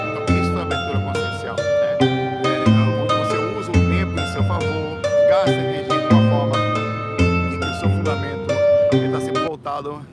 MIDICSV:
0, 0, Header, 1, 3, 480
1, 0, Start_track
1, 0, Key_signature, -2, "minor"
1, 0, Tempo, 431965
1, 1511, Time_signature, 4, 2, 24, 8
1, 10530, End_track
2, 0, Start_track
2, 0, Title_t, "Cuban tres"
2, 0, Program_c, 0, 25
2, 0, Note_on_c, 0, 69, 75
2, 294, Note_off_c, 0, 69, 0
2, 306, Note_on_c, 0, 69, 89
2, 774, Note_off_c, 0, 69, 0
2, 788, Note_on_c, 0, 77, 73
2, 1255, Note_off_c, 0, 77, 0
2, 1276, Note_on_c, 0, 70, 78
2, 1507, Note_off_c, 0, 70, 0
2, 1752, Note_on_c, 0, 74, 77
2, 2218, Note_off_c, 0, 74, 0
2, 2235, Note_on_c, 0, 67, 83
2, 2699, Note_off_c, 0, 67, 0
2, 2713, Note_on_c, 0, 63, 85
2, 2945, Note_off_c, 0, 63, 0
2, 2955, Note_on_c, 0, 72, 74
2, 3420, Note_off_c, 0, 72, 0
2, 3435, Note_on_c, 0, 63, 87
2, 3666, Note_off_c, 0, 63, 0
2, 3668, Note_on_c, 0, 69, 79
2, 4136, Note_off_c, 0, 69, 0
2, 4154, Note_on_c, 0, 69, 73
2, 4619, Note_off_c, 0, 69, 0
2, 4638, Note_on_c, 0, 77, 76
2, 5101, Note_off_c, 0, 77, 0
2, 5118, Note_on_c, 0, 70, 76
2, 5581, Note_off_c, 0, 70, 0
2, 5598, Note_on_c, 0, 74, 82
2, 6061, Note_off_c, 0, 74, 0
2, 6074, Note_on_c, 0, 67, 77
2, 6539, Note_off_c, 0, 67, 0
2, 6557, Note_on_c, 0, 63, 82
2, 6785, Note_on_c, 0, 72, 69
2, 6787, Note_off_c, 0, 63, 0
2, 7254, Note_off_c, 0, 72, 0
2, 7261, Note_on_c, 0, 63, 87
2, 7499, Note_off_c, 0, 63, 0
2, 7504, Note_on_c, 0, 69, 75
2, 7973, Note_off_c, 0, 69, 0
2, 7988, Note_on_c, 0, 69, 87
2, 8455, Note_off_c, 0, 69, 0
2, 8467, Note_on_c, 0, 77, 71
2, 8934, Note_off_c, 0, 77, 0
2, 8950, Note_on_c, 0, 70, 70
2, 9416, Note_off_c, 0, 70, 0
2, 9434, Note_on_c, 0, 74, 75
2, 9898, Note_off_c, 0, 74, 0
2, 9910, Note_on_c, 0, 67, 73
2, 10376, Note_off_c, 0, 67, 0
2, 10390, Note_on_c, 0, 63, 79
2, 10530, Note_off_c, 0, 63, 0
2, 10530, End_track
3, 0, Start_track
3, 0, Title_t, "Cello"
3, 0, Program_c, 1, 42
3, 0, Note_on_c, 1, 45, 86
3, 238, Note_off_c, 1, 45, 0
3, 308, Note_on_c, 1, 41, 88
3, 986, Note_off_c, 1, 41, 0
3, 1033, Note_on_c, 1, 43, 79
3, 2164, Note_off_c, 1, 43, 0
3, 2224, Note_on_c, 1, 48, 97
3, 2904, Note_off_c, 1, 48, 0
3, 2952, Note_on_c, 1, 45, 87
3, 4084, Note_off_c, 1, 45, 0
3, 4157, Note_on_c, 1, 41, 100
3, 4830, Note_off_c, 1, 41, 0
3, 4874, Note_on_c, 1, 43, 88
3, 6005, Note_off_c, 1, 43, 0
3, 6068, Note_on_c, 1, 48, 80
3, 6746, Note_off_c, 1, 48, 0
3, 6784, Note_on_c, 1, 45, 104
3, 7919, Note_off_c, 1, 45, 0
3, 7987, Note_on_c, 1, 41, 86
3, 8664, Note_off_c, 1, 41, 0
3, 8713, Note_on_c, 1, 43, 89
3, 9843, Note_off_c, 1, 43, 0
3, 9911, Note_on_c, 1, 48, 88
3, 10530, Note_off_c, 1, 48, 0
3, 10530, End_track
0, 0, End_of_file